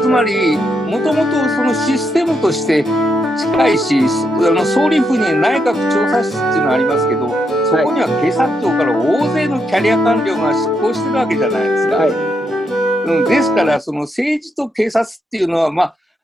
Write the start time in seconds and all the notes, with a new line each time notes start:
Already playing: G2 D3 G3 A3 B3 D4 A4
0.32 G3 A3 B3 D4 A4
0.51 G2 D3 G3 A3 B3 F#4
0.56 D4
0.91 G3 A3 B3 G4
0.95 D4
1.09 D2 A2 D3 A3 D4 E4
1.49 D3 A3 D4 E4
1.68 D2 A2 D3 A3 D4 E4
2.07 D3 A3 D4 E4
2.26 D2 A2 D3 A3 D4 E4
2.65 D3 A3 D4 E4
2.84 A2 D3 A3 D4 E4
3.22 D3 A3 D4 E4
3.42 A2 D3 A3 D4 E4
3.72 A4
3.80 A3 D4 E4 F#4
4.00 A2 D3 A3 D4 E4
4.29 E4
4.39 D3 A3 D4 E4 A4
4.58 G3 B3 D4 G4
4.97 G3 B3 D4 F#4 G4
5.15 G3 B3 D4 G4
5.54 B3 D4 E4 G4
5.73 G3 B3 D4 G4
6.11 G3 B3 D4 G4
6.30 D2 A2 D3 A3 C#4 F#4
6.69 D3 A3 C#4 F#4 B4
6.89 D2 A2 D3 A3 C#4 F#4 A4
7.28 D3 A3 C#4 F#4 B4
7.47 D2 A2 D3 A3 C#4 F#4 A4
7.87 D3 A3 C#4 E4 F#4
8.05 B2 F#3 A3 B3 D4 F#4
8.35 E4
8.43 F#3 A3 B3 D4
8.62 B2 F#3 A3 B3 D4
8.94 E4
9.00 A3 B3 D4
9.19 B2 F#3 A3 B3 D4 F#4
9.58 F#3 A3 B3 D4
9.72 F#4
9.77 A2 D3 A3 D4 E4
10.16 D3 A3 D4 E4
10.34 A2 D3 A3 D4 E4
10.66 A4
10.73 A3 D4 E4 F#4
10.93 A2 D3 A3 D4 E4
11.22 E4 F#4
11.31 D3 A3 D4 E4 A4
11.50 G3 B3 D4 G4
11.89 G3 B3 D4 G4 A4
12.09 G3 B3 D4 G4 B4
12.47 B3 D4 G4
12.67 G3 B3 D4 G4 B4
13.06 G3 B3 D4 G4 B4
13.25 D2 A2 D3 A3 C#4 E4 F#4
13.64 D3 A3 C#4 D4 F#4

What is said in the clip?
つまり、もともとそのシステムとして近いし、あの、総理府に内閣調査室っていうのがありますけど、そこには警察庁から大勢のキャリア官僚が執行してるわけじゃないですか。はい、うん、ですから、その政治と警察っていうのは、まあ、